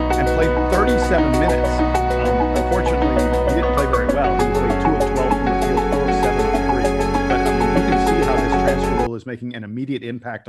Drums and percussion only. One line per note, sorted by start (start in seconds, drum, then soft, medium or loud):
0.12 closed hi-hat medium
0.27 closed hi-hat medium
0.42 closed hi-hat soft
0.72 closed hi-hat medium
0.89 closed hi-hat soft
1.03 closed hi-hat soft
1.33 closed hi-hat medium
1.49 closed hi-hat soft
1.64 closed hi-hat soft
1.95 closed hi-hat medium
2.10 closed hi-hat soft
2.25 closed hi-hat soft
2.55 closed hi-hat medium
2.72 closed hi-hat soft
2.87 closed hi-hat soft
3.19 closed hi-hat medium
3.33 closed hi-hat soft
3.49 closed hi-hat soft
3.78 closed hi-hat medium
3.94 closed hi-hat soft
4.09 closed hi-hat soft
4.39 closed hi-hat medium
4.54 closed hi-hat medium
4.70 closed hi-hat soft
5.00 closed hi-hat medium
5.15 closed hi-hat medium
5.31 closed hi-hat soft
5.61 closed hi-hat medium
5.77 closed hi-hat soft
5.92 closed hi-hat soft
6.23 closed hi-hat medium
6.39 closed hi-hat soft
6.54 closed hi-hat soft
6.84 closed hi-hat medium
7.00 closed hi-hat medium
7.14 closed hi-hat soft
7.46 closed hi-hat medium
7.60 closed hi-hat soft
7.77 closed hi-hat soft
8.07 closed hi-hat medium
8.22 closed hi-hat soft
8.37 closed hi-hat soft
8.67 closed hi-hat medium
8.83 closed hi-hat soft
8.99 closed hi-hat soft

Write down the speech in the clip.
and played 37 minutes. Um, unfortunately, he didn't play very well. He was only two of 12 from the field, 0 of 7 on three. But I mean, you can see how this transfer rule is making an immediate impact